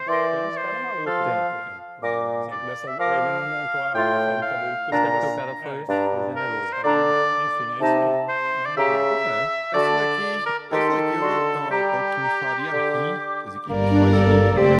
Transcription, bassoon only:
0, 0, Header, 1, 2, 480
1, 0, Start_track
1, 0, Key_signature, -1, "major"
1, 0, Tempo, 483092
1, 88, Time_signature, 4, 2, 24, 8
1, 5847, Key_signature, -2, "minor"
1, 10648, Tempo, 496689
1, 13528, Tempo, 436047
1, 14729, End_track
2, 0, Start_track
2, 0, Title_t, "Bassoon"
2, 0, Program_c, 0, 70
2, 81, Note_on_c, 0, 52, 40
2, 485, Note_off_c, 0, 52, 0
2, 1057, Note_on_c, 0, 53, 37
2, 1462, Note_off_c, 0, 53, 0
2, 2015, Note_on_c, 0, 46, 44
2, 2417, Note_off_c, 0, 46, 0
2, 2974, Note_on_c, 0, 53, 46
2, 3370, Note_off_c, 0, 53, 0
2, 3923, Note_on_c, 0, 45, 50
2, 4321, Note_off_c, 0, 45, 0
2, 4884, Note_on_c, 0, 46, 47
2, 5290, Note_off_c, 0, 46, 0
2, 5847, Note_on_c, 0, 43, 60
2, 6243, Note_off_c, 0, 43, 0
2, 6802, Note_on_c, 0, 50, 58
2, 7201, Note_off_c, 0, 50, 0
2, 7759, Note_on_c, 0, 48, 64
2, 8161, Note_off_c, 0, 48, 0
2, 8716, Note_on_c, 0, 49, 54
2, 9117, Note_off_c, 0, 49, 0
2, 9687, Note_on_c, 0, 50, 60
2, 10087, Note_off_c, 0, 50, 0
2, 10650, Note_on_c, 0, 51, 53
2, 11044, Note_off_c, 0, 51, 0
2, 11126, Note_on_c, 0, 50, 44
2, 11525, Note_off_c, 0, 50, 0
2, 11611, Note_on_c, 0, 55, 45
2, 12014, Note_off_c, 0, 55, 0
2, 12587, Note_on_c, 0, 50, 43
2, 12983, Note_off_c, 0, 50, 0
2, 13529, Note_on_c, 0, 58, 50
2, 14497, Note_on_c, 0, 60, 54
2, 14514, Note_off_c, 0, 58, 0
2, 14729, Note_off_c, 0, 60, 0
2, 14729, End_track
0, 0, End_of_file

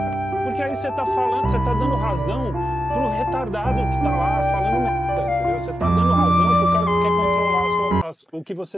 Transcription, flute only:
0, 0, Header, 1, 2, 480
1, 0, Start_track
1, 0, Tempo, 1100917
1, 629, Time_signature, 4, 2, 24, 8
1, 2063, Tempo, 1060071
1, 3550, End_track
2, 0, Start_track
2, 0, Title_t, "Flute"
2, 0, Program_c, 0, 73
2, 0, Note_on_c, 0, 79, 67
2, 389, Note_on_c, 0, 81, 60
2, 396, Note_off_c, 0, 79, 0
2, 633, Note_on_c, 0, 83, 66
2, 639, Note_off_c, 0, 81, 0
2, 1106, Note_off_c, 0, 83, 0
2, 1108, Note_on_c, 0, 81, 70
2, 1472, Note_off_c, 0, 81, 0
2, 1590, Note_on_c, 0, 79, 82
2, 2311, Note_on_c, 0, 77, 67
2, 2318, Note_off_c, 0, 79, 0
2, 2468, Note_off_c, 0, 77, 0
2, 2556, Note_on_c, 0, 86, 92
2, 3032, Note_on_c, 0, 84, 81
2, 3039, Note_off_c, 0, 86, 0
2, 3504, Note_on_c, 0, 83, 92
2, 3511, Note_off_c, 0, 84, 0
2, 3550, Note_off_c, 0, 83, 0
2, 3550, End_track
0, 0, End_of_file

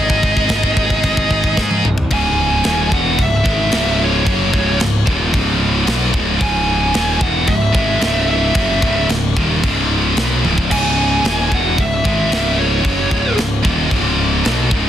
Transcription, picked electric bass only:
0, 0, Header, 1, 2, 480
1, 0, Start_track
1, 0, Key_signature, 4, "minor"
1, 0, Tempo, 536193
1, 1898, Time_signature, 4, 2, 24, 8
1, 13329, End_track
2, 0, Start_track
2, 0, Title_t, "Picked electric bass"
2, 0, Program_c, 0, 34
2, 0, Note_on_c, 0, 32, 94
2, 189, Note_off_c, 0, 32, 0
2, 210, Note_on_c, 0, 32, 88
2, 429, Note_off_c, 0, 32, 0
2, 444, Note_on_c, 0, 32, 97
2, 666, Note_off_c, 0, 32, 0
2, 693, Note_on_c, 0, 32, 96
2, 911, Note_off_c, 0, 32, 0
2, 926, Note_on_c, 0, 32, 88
2, 1147, Note_off_c, 0, 32, 0
2, 1165, Note_on_c, 0, 32, 81
2, 1387, Note_off_c, 0, 32, 0
2, 1413, Note_on_c, 0, 44, 87
2, 1632, Note_off_c, 0, 44, 0
2, 1657, Note_on_c, 0, 36, 95
2, 1874, Note_off_c, 0, 36, 0
2, 1885, Note_on_c, 0, 25, 94
2, 2338, Note_off_c, 0, 25, 0
2, 2378, Note_on_c, 0, 27, 98
2, 2602, Note_off_c, 0, 27, 0
2, 2614, Note_on_c, 0, 28, 100
2, 2840, Note_off_c, 0, 28, 0
2, 2852, Note_on_c, 0, 25, 86
2, 3079, Note_off_c, 0, 25, 0
2, 3099, Note_on_c, 0, 32, 97
2, 3323, Note_off_c, 0, 32, 0
2, 3335, Note_on_c, 0, 25, 95
2, 3784, Note_off_c, 0, 25, 0
2, 3813, Note_on_c, 0, 30, 98
2, 4040, Note_off_c, 0, 30, 0
2, 4059, Note_on_c, 0, 25, 96
2, 4284, Note_off_c, 0, 25, 0
2, 4316, Note_on_c, 0, 25, 80
2, 4530, Note_off_c, 0, 25, 0
2, 4535, Note_on_c, 0, 27, 102
2, 4762, Note_off_c, 0, 27, 0
2, 4778, Note_on_c, 0, 25, 98
2, 5226, Note_off_c, 0, 25, 0
2, 5259, Note_on_c, 0, 35, 95
2, 5484, Note_off_c, 0, 35, 0
2, 5501, Note_on_c, 0, 25, 103
2, 5725, Note_off_c, 0, 25, 0
2, 5734, Note_on_c, 0, 25, 99
2, 6184, Note_off_c, 0, 25, 0
2, 6218, Note_on_c, 0, 27, 93
2, 6443, Note_off_c, 0, 27, 0
2, 6458, Note_on_c, 0, 28, 105
2, 6683, Note_off_c, 0, 28, 0
2, 6692, Note_on_c, 0, 25, 87
2, 6920, Note_off_c, 0, 25, 0
2, 6936, Note_on_c, 0, 32, 104
2, 7151, Note_off_c, 0, 32, 0
2, 7156, Note_on_c, 0, 25, 88
2, 7615, Note_off_c, 0, 25, 0
2, 7653, Note_on_c, 0, 30, 96
2, 7881, Note_off_c, 0, 30, 0
2, 7903, Note_on_c, 0, 25, 91
2, 8126, Note_off_c, 0, 25, 0
2, 8135, Note_on_c, 0, 25, 86
2, 8361, Note_off_c, 0, 25, 0
2, 8384, Note_on_c, 0, 27, 103
2, 8606, Note_off_c, 0, 27, 0
2, 8624, Note_on_c, 0, 25, 98
2, 9069, Note_off_c, 0, 25, 0
2, 9102, Note_on_c, 0, 35, 93
2, 9325, Note_off_c, 0, 35, 0
2, 9346, Note_on_c, 0, 25, 101
2, 9567, Note_off_c, 0, 25, 0
2, 9590, Note_on_c, 0, 25, 97
2, 10033, Note_off_c, 0, 25, 0
2, 10062, Note_on_c, 0, 27, 92
2, 10285, Note_off_c, 0, 27, 0
2, 10311, Note_on_c, 0, 28, 106
2, 10530, Note_off_c, 0, 28, 0
2, 10544, Note_on_c, 0, 25, 82
2, 10766, Note_off_c, 0, 25, 0
2, 10786, Note_on_c, 0, 32, 96
2, 11007, Note_off_c, 0, 32, 0
2, 11023, Note_on_c, 0, 25, 85
2, 11469, Note_off_c, 0, 25, 0
2, 11502, Note_on_c, 0, 30, 92
2, 11725, Note_off_c, 0, 30, 0
2, 11741, Note_on_c, 0, 25, 90
2, 11964, Note_off_c, 0, 25, 0
2, 11979, Note_on_c, 0, 25, 83
2, 12203, Note_off_c, 0, 25, 0
2, 12219, Note_on_c, 0, 27, 98
2, 12443, Note_off_c, 0, 27, 0
2, 12453, Note_on_c, 0, 25, 92
2, 12903, Note_off_c, 0, 25, 0
2, 12943, Note_on_c, 0, 35, 93
2, 13164, Note_off_c, 0, 35, 0
2, 13168, Note_on_c, 0, 25, 103
2, 13329, Note_off_c, 0, 25, 0
2, 13329, End_track
0, 0, End_of_file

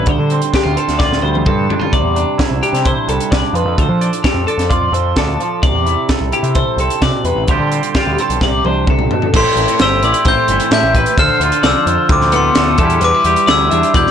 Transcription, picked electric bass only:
0, 0, Header, 1, 2, 480
1, 0, Start_track
1, 0, Key_signature, 0, "major"
1, 0, Tempo, 462250
1, 86, Time_signature, 4, 2, 24, 8
1, 14651, End_track
2, 0, Start_track
2, 0, Title_t, "Picked electric bass"
2, 0, Program_c, 0, 34
2, 66, Note_on_c, 0, 38, 72
2, 179, Note_off_c, 0, 38, 0
2, 201, Note_on_c, 0, 50, 76
2, 412, Note_off_c, 0, 50, 0
2, 680, Note_on_c, 0, 38, 84
2, 787, Note_off_c, 0, 38, 0
2, 918, Note_on_c, 0, 38, 73
2, 1234, Note_off_c, 0, 38, 0
2, 1271, Note_on_c, 0, 38, 75
2, 1486, Note_off_c, 0, 38, 0
2, 1517, Note_on_c, 0, 43, 80
2, 1730, Note_off_c, 0, 43, 0
2, 2002, Note_on_c, 0, 36, 87
2, 2107, Note_off_c, 0, 36, 0
2, 2107, Note_on_c, 0, 40, 83
2, 2324, Note_off_c, 0, 40, 0
2, 2599, Note_on_c, 0, 36, 73
2, 2707, Note_off_c, 0, 36, 0
2, 2834, Note_on_c, 0, 48, 67
2, 3048, Note_off_c, 0, 48, 0
2, 3200, Note_on_c, 0, 36, 65
2, 3308, Note_off_c, 0, 36, 0
2, 3447, Note_on_c, 0, 36, 86
2, 3551, Note_off_c, 0, 36, 0
2, 3665, Note_on_c, 0, 41, 85
2, 3779, Note_off_c, 0, 41, 0
2, 3792, Note_on_c, 0, 41, 78
2, 3903, Note_off_c, 0, 41, 0
2, 3925, Note_on_c, 0, 38, 76
2, 4028, Note_off_c, 0, 38, 0
2, 4034, Note_on_c, 0, 53, 79
2, 4249, Note_off_c, 0, 53, 0
2, 4506, Note_on_c, 0, 41, 83
2, 4620, Note_off_c, 0, 41, 0
2, 4751, Note_on_c, 0, 41, 76
2, 5072, Note_off_c, 0, 41, 0
2, 5110, Note_on_c, 0, 41, 80
2, 5327, Note_off_c, 0, 41, 0
2, 5357, Note_on_c, 0, 38, 84
2, 5571, Note_off_c, 0, 38, 0
2, 5841, Note_on_c, 0, 36, 83
2, 5966, Note_off_c, 0, 36, 0
2, 5966, Note_on_c, 0, 40, 84
2, 6177, Note_off_c, 0, 40, 0
2, 6444, Note_on_c, 0, 36, 77
2, 6552, Note_off_c, 0, 36, 0
2, 6675, Note_on_c, 0, 48, 77
2, 6891, Note_off_c, 0, 48, 0
2, 7030, Note_on_c, 0, 36, 80
2, 7144, Note_off_c, 0, 36, 0
2, 7286, Note_on_c, 0, 48, 87
2, 7394, Note_off_c, 0, 48, 0
2, 7519, Note_on_c, 0, 40, 81
2, 7626, Note_off_c, 0, 40, 0
2, 7632, Note_on_c, 0, 33, 72
2, 7746, Note_off_c, 0, 33, 0
2, 7768, Note_on_c, 0, 38, 79
2, 7875, Note_off_c, 0, 38, 0
2, 7887, Note_on_c, 0, 50, 81
2, 8098, Note_off_c, 0, 50, 0
2, 8371, Note_on_c, 0, 38, 86
2, 8477, Note_off_c, 0, 38, 0
2, 8614, Note_on_c, 0, 35, 74
2, 8718, Note_off_c, 0, 35, 0
2, 8735, Note_on_c, 0, 36, 96
2, 8943, Note_off_c, 0, 36, 0
2, 8975, Note_on_c, 0, 36, 80
2, 9183, Note_off_c, 0, 36, 0
2, 9211, Note_on_c, 0, 36, 70
2, 9421, Note_off_c, 0, 36, 0
2, 9696, Note_on_c, 0, 33, 84
2, 9799, Note_off_c, 0, 33, 0
2, 9923, Note_on_c, 0, 33, 81
2, 10031, Note_off_c, 0, 33, 0
2, 10177, Note_on_c, 0, 31, 91
2, 10383, Note_off_c, 0, 31, 0
2, 10410, Note_on_c, 0, 33, 85
2, 10515, Note_off_c, 0, 33, 0
2, 10644, Note_on_c, 0, 33, 95
2, 10752, Note_off_c, 0, 33, 0
2, 10886, Note_on_c, 0, 31, 82
2, 10993, Note_off_c, 0, 31, 0
2, 11121, Note_on_c, 0, 45, 76
2, 11230, Note_off_c, 0, 45, 0
2, 11243, Note_on_c, 0, 33, 82
2, 11455, Note_off_c, 0, 33, 0
2, 11604, Note_on_c, 0, 38, 89
2, 11711, Note_off_c, 0, 38, 0
2, 11837, Note_on_c, 0, 38, 82
2, 11947, Note_off_c, 0, 38, 0
2, 12081, Note_on_c, 0, 36, 87
2, 12188, Note_off_c, 0, 36, 0
2, 12318, Note_on_c, 0, 41, 84
2, 12427, Note_off_c, 0, 41, 0
2, 12555, Note_on_c, 0, 38, 101
2, 12977, Note_off_c, 0, 38, 0
2, 13049, Note_on_c, 0, 38, 86
2, 13256, Note_off_c, 0, 38, 0
2, 13275, Note_on_c, 0, 40, 87
2, 13487, Note_off_c, 0, 40, 0
2, 13511, Note_on_c, 0, 40, 93
2, 13621, Note_off_c, 0, 40, 0
2, 13753, Note_on_c, 0, 40, 81
2, 13862, Note_off_c, 0, 40, 0
2, 13997, Note_on_c, 0, 38, 92
2, 14208, Note_off_c, 0, 38, 0
2, 14245, Note_on_c, 0, 40, 80
2, 14348, Note_off_c, 0, 40, 0
2, 14481, Note_on_c, 0, 40, 93
2, 14585, Note_off_c, 0, 40, 0
2, 14651, End_track
0, 0, End_of_file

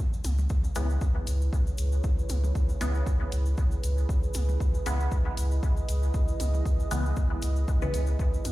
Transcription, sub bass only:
0, 0, Header, 1, 2, 480
1, 0, Start_track
1, 0, Key_signature, 4, "minor"
1, 0, Tempo, 512821
1, 1909, Time_signature, 4, 2, 24, 8
1, 7968, End_track
2, 0, Start_track
2, 0, Title_t, "Sub bass"
2, 0, Program_c, 0, 38
2, 230, Note_on_c, 0, 37, 94
2, 427, Note_off_c, 0, 37, 0
2, 709, Note_on_c, 0, 37, 88
2, 906, Note_off_c, 0, 37, 0
2, 1190, Note_on_c, 0, 37, 85
2, 1386, Note_off_c, 0, 37, 0
2, 1669, Note_on_c, 0, 37, 82
2, 1866, Note_off_c, 0, 37, 0
2, 2150, Note_on_c, 0, 37, 93
2, 2347, Note_off_c, 0, 37, 0
2, 2629, Note_on_c, 0, 37, 89
2, 2826, Note_off_c, 0, 37, 0
2, 3109, Note_on_c, 0, 37, 87
2, 3306, Note_off_c, 0, 37, 0
2, 3589, Note_on_c, 0, 37, 85
2, 3786, Note_off_c, 0, 37, 0
2, 4070, Note_on_c, 0, 37, 91
2, 4267, Note_off_c, 0, 37, 0
2, 4550, Note_on_c, 0, 37, 89
2, 4747, Note_off_c, 0, 37, 0
2, 5030, Note_on_c, 0, 37, 86
2, 5227, Note_off_c, 0, 37, 0
2, 5509, Note_on_c, 0, 37, 84
2, 5707, Note_off_c, 0, 37, 0
2, 5989, Note_on_c, 0, 37, 92
2, 6186, Note_off_c, 0, 37, 0
2, 6469, Note_on_c, 0, 37, 89
2, 6666, Note_off_c, 0, 37, 0
2, 6950, Note_on_c, 0, 37, 81
2, 7147, Note_off_c, 0, 37, 0
2, 7429, Note_on_c, 0, 37, 82
2, 7626, Note_off_c, 0, 37, 0
2, 7909, Note_on_c, 0, 42, 92
2, 7968, Note_off_c, 0, 42, 0
2, 7968, End_track
0, 0, End_of_file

